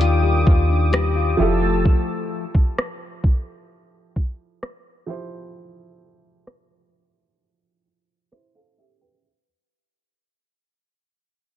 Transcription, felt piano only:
0.00 1.34 D#3 medium
0.00 1.35 D4 medium
0.00 1.35 F4 medium
0.00 1.36 A#4 medium
1.37 5.03 F3 medium
1.37 5.04 E4 medium
1.37 5.05 G4 medium
1.37 5.05 A4 medium
5.06 8.73 F3 medium
5.06 7.81 E4 medium
5.06 7.81 G4 medium
5.06 7.82 C5 medium
8.32 8.54 E4 soft
8.32 8.53 C5 medium
8.55 8.77 A4 medium
8.55 8.77 F5 medium
8.78 9.00 G4 medium
8.78 9.00 E5 medium
9.01 9.45 B4 soft
9.01 9.45 G5 medium

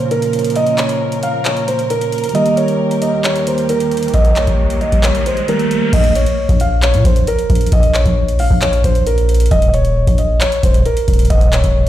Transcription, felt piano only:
0.11 0.53 A#4 medium
0.56 0.75 D#5 loud
0.78 1.20 C#5 medium
1.23 1.42 F5 medium
1.45 1.64 C#5 medium
1.68 1.87 C5 medium
1.90 2.32 A#4 medium
2.35 2.54 D#5 loud
2.57 2.99 C#5 medium
3.02 3.21 D#5 medium
3.24 3.43 C#5 medium
3.47 3.66 C5 medium
3.69 4.11 A#4 medium
4.14 4.33 D#5 loud
4.36 4.79 C#5 medium
4.81 5.00 D#5 medium
5.03 5.22 C#5 medium
5.26 5.45 C5 medium
5.49 5.91 A#4 loud
5.93 6.12 D#5 loud
6.16 6.58 C#5 medium
6.61 6.80 F5 medium
6.83 7.02 C#5 medium
7.05 7.24 C5 medium
7.28 7.70 A#4 medium
7.73 7.91 D#5 loud
7.95 8.37 C#5 medium
8.40 8.58 F5 medium
8.62 8.81 C#5 medium
8.84 9.03 C5 medium
9.07 9.49 A#4 medium
9.51 9.70 D#5 loud
9.73 10.16 C#5 medium
10.18 10.37 D#5 medium
10.41 10.60 C#5 medium
10.63 10.82 C5 medium
10.86 11.28 A#4 medium
11.30 11.49 D#5 loud
11.53 11.88 C#5 medium

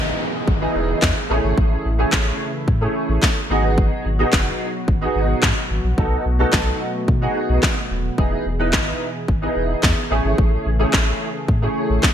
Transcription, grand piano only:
0.00 0.26 B3 medium
0.00 0.26 D#4 medium
0.00 0.26 E4 medium
0.00 0.27 B4 medium
0.61 1.17 B3 medium
0.61 1.17 D#4 medium
0.61 1.17 E4 medium
0.61 1.17 G#4 medium
1.30 1.85 A3 medium
1.30 1.85 C#4 medium
1.30 1.85 E4 medium
1.30 1.85 G#4 loud
1.98 2.46 A3 medium
1.98 2.46 C#4 medium
1.98 2.47 E4 medium
1.98 2.47 G#4 medium
2.81 3.37 A3 medium
2.81 3.37 C#4 medium
2.81 3.37 E4 medium
2.81 3.37 G#4 medium
3.50 4.05 B3 medium
3.50 4.05 D#4 medium
3.50 4.05 F#4 medium
3.50 4.05 G#4 loud
4.19 4.67 B3 medium
4.19 4.67 D#4 medium
4.19 4.67 F#4 medium
4.19 4.67 G#4 medium
5.01 5.57 B3 medium
5.01 5.57 D#4 medium
5.01 5.57 F#4 medium
5.01 5.57 G#4 medium
5.98 6.22 B3 medium
5.98 6.22 D#4 medium
5.98 6.22 F#4 medium
5.98 6.22 A4 medium
6.39 6.87 B3 medium
6.39 6.87 D#4 medium
6.39 6.87 F#4 medium
6.39 6.87 A4 medium
7.21 7.77 B3 medium
7.21 7.77 D#4 medium
7.21 7.78 F#4 medium
7.21 7.78 G#4 medium
8.18 8.42 B3 medium
8.18 8.42 D#4 medium
8.18 8.42 E4 medium
8.18 8.42 G#4 medium
8.59 9.07 B3 medium
8.59 9.07 D#4 medium
8.59 9.07 E4 medium
8.59 9.07 B4 medium
9.42 9.98 B3 medium
9.42 9.98 D#4 medium
9.42 9.98 E4 medium
9.42 9.98 G#4 medium
10.10 10.66 A3 medium
10.10 10.66 C#4 medium
10.10 10.66 E4 medium
10.10 10.66 G#4 loud
10.79 11.27 A3 medium
10.79 11.27 C#4 medium
10.79 11.27 E4 medium
10.79 11.27 G#4 medium
11.62 12.14 A3 medium
11.62 12.14 C#4 medium
11.62 12.14 E4 medium
11.62 12.14 G#4 medium

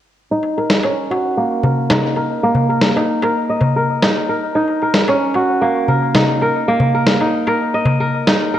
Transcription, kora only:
0.31 1.90 D#4 medium
0.57 1.63 A#4 medium
0.84 2.58 C#4 medium
1.11 2.57 F#4 medium
1.37 2.43 A#3 medium
1.64 2.16 A#4 medium
1.90 2.96 D#4 medium
2.17 2.69 A#4 medium
2.43 4.36 A#3 medium
2.69 3.23 A#4 medium
2.96 4.02 D#4 medium
3.23 3.76 A#4 medium
3.49 4.56 D#5 medium
3.76 4.28 A#4 medium
4.03 4.55 D#4 medium
4.29 4.82 A#4 medium
4.55 6.15 D#4 medium
4.82 5.88 A#4 medium
5.09 6.83 C#4 medium
5.35 6.82 F#4 medium
5.62 6.68 A#3 medium
5.88 6.42 A#4 medium
6.15 7.21 D#4 medium
6.42 6.94 A#4 medium
6.68 8.59 A#3 medium
6.95 7.47 A#4 medium
7.21 8.27 D#4 medium
7.47 8.00 A#4 medium
7.74 8.59 D#5 medium
8.00 8.53 A#4 medium
8.27 8.59 D#4 medium
8.54 8.59 A#4 medium

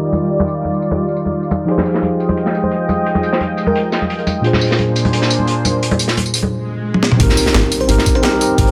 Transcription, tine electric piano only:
0.00 1.65 D#3 medium
0.00 1.66 F4 medium
0.00 1.66 G4 medium
0.00 1.67 A#4 medium
0.00 1.68 D5 medium
1.65 4.41 F3 medium
1.65 4.41 D#4 medium
1.65 4.42 G4 medium
1.70 4.43 G#4 medium
1.70 4.44 C5 medium
4.41 6.50 A#2 medium
4.41 6.50 D4 medium
4.41 6.51 F4 medium
4.46 6.52 G#4 medium
4.46 6.53 C5 medium
7.17 7.86 C4 medium
7.17 7.86 D#4 medium
7.17 7.88 G4 medium
7.23 7.89 A#4 loud
7.88 8.04 C4 medium
7.88 8.04 D#4 medium
7.88 8.05 G4 medium
7.88 8.05 A#4 loud
8.22 8.33 C4 loud
8.22 8.33 D#4 medium
8.22 8.34 G4 medium
8.22 8.34 A#4 loud
8.39 8.54 C4 medium
8.39 8.56 D#4 medium
8.39 8.56 G4 medium
8.39 8.57 A#4 medium
8.55 8.71 C4 medium
8.55 8.71 D#4 medium
8.59 8.71 G4 medium
8.59 8.71 A#4 loud

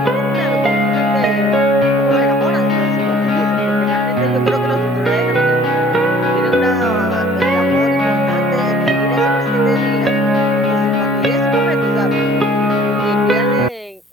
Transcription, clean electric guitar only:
0.00 1.80 C#3 medium
0.00 0.93 C#4 medium
0.05 0.63 G#3 medium
0.34 2.69 D#4 medium
0.64 1.22 G#3 medium
0.93 1.52 C#4 medium
1.23 2.39 G#3 medium
1.52 2.10 C#4 medium
1.82 4.17 C#3 medium
2.11 3.28 C#4 medium
2.41 2.98 G#3 medium
2.70 4.49 D#4 medium
2.99 3.57 G#3 medium
3.28 3.87 C#4 medium
3.58 4.23 G#3 medium
3.87 4.46 C#4 medium
4.17 6.52 B2 medium
4.46 5.64 C#4 medium
4.76 5.92 F#3 medium
5.05 6.58 D#4 medium
5.35 6.58 D#3 medium
5.64 6.22 C#4 medium
5.93 6.58 F#3 medium
6.23 6.81 C#4 medium
6.52 7.76 F#2 medium
6.81 7.76 A3 medium
7.11 7.76 F#3 medium
7.40 9.17 C#4 medium
7.70 8.86 C#3 medium
7.99 8.58 G#3 medium
8.28 8.93 F3 medium
8.58 9.16 G#3 medium
8.87 11.22 C#3 medium
9.17 10.34 C#4 medium
9.46 10.04 G#3 medium
9.76 12.11 D#4 medium
10.05 10.63 G#3 medium
10.34 10.93 C#4 medium
10.64 11.80 G#3 medium
10.93 11.52 C#4 medium
11.23 13.58 C#3 medium
11.52 12.70 C#4 medium
11.82 12.39 G#3 medium
12.11 13.69 D#4 medium
12.40 12.98 G#3 medium
12.70 13.28 C#4 medium
12.99 13.64 G#3 medium
13.29 13.69 C#4 medium
13.58 13.69 B2 medium

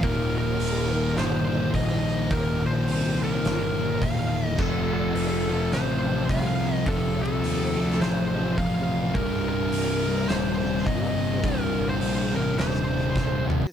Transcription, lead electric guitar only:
0.03 0.37 A#4 medium
0.38 1.18 A#4 medium
1.18 1.71 C5 medium
1.75 2.33 D#5 loud
2.31 2.63 A#4 medium
2.66 3.23 C5 loud
3.24 4.05 A#4 medium
4.03 4.48 F5 medium
4.48 4.61 D#5 medium
4.59 4.93 A4 medium
4.94 5.73 A4 medium
5.73 6.26 C5 medium
6.31 6.76 F5 medium
6.76 6.89 D#5 medium
6.89 7.19 A4 medium
7.23 8.01 A4 medium
8.02 8.60 C5 medium
8.58 9.16 F5 medium
9.14 9.48 A#4 medium
9.49 10.28 A#4 medium
10.29 10.88 C5 medium
10.86 11.45 D#5 medium
11.44 11.89 A#4 medium
11.89 12.35 C5 medium
12.36 12.57 A#4 medium
12.59 13.46 C5 medium

